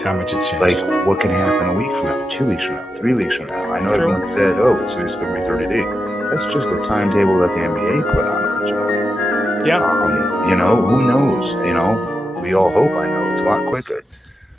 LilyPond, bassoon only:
\new Staff \with { instrumentName = "Bassoon" } { \clef bass \time 2/4 \key ces \lydian \tempo 4 = 105 b,4 fis,4 | \key fis \major b,4 cis4 | fis,4 cis,4 | fis,4 fis,4 |
aes,4 fis,4 | gis,4 gis,4 | bes,4 gis,4 | \key ees \minor aes,4 aes,4 |
aes,4 aes,4 | ges,4 ces4 | bes,4 bes,8 r8 | ees4 des4 | }